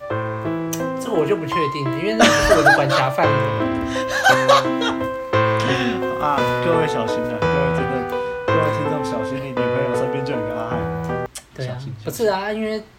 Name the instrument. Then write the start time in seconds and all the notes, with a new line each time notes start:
grand piano
Already playing: D5
0.10 A2 C5
0.44 E3 E4
0.79 C4 C5
1.15 E4
1.52 C6
1.86 E4
2.21 G#2 D5
2.56 D4 E4
2.90 D5
3.23 A2 C5
3.60 C4 E4
3.95 C5
4.29 C3 C5
4.65 C4 E4
5.00 C5
5.33 A2 C5
5.68 C4 F#4
6.02 C5
6.38 B2 B4
6.73 B3 A4
7.08 D#4 B4
7.42 E2 B4
7.78 B3 G4
8.12 B4
8.48 A2 C5
8.85 C4 A4
9.19 C5
9.57 B2 B4
9.94 B3 A4
10.33 D#4 B4
10.71 E2 B4
11.09 B2 G4